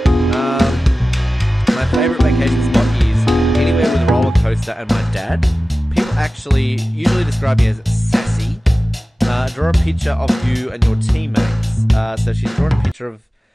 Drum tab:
RD |x-x-x-x-x-x-x-x-|x-x-x-x-x-x-----|----------------|----------------|
HH |----------------|----------------|x-x-x-x-x-x-x-x-|x-x-x-x-x-x-x-x-|
SD |----o-------o---|----o-------o---|----o-------o---|----o-------o---|
T1 |----------------|----------------|----------------|----------------|
T2 |----------------|--------------o-|----------------|----------------|
FT |----------------|---------------o|----------------|----------------|
BD |o-----o---------|o-----o---------|o-------o-------|o-------o-------|

RD |----------------|----------------|
HH |x-x-x-x-x-x-x-x-|x-x-x-x-x-x-----|
SD |----o-------o---|----o-------o---|
T1 |----------------|-------------o--|
T2 |----------------|--------------o-|
FT |----------------|---------------o|
BD |o-------o-------|o-o-----o-------|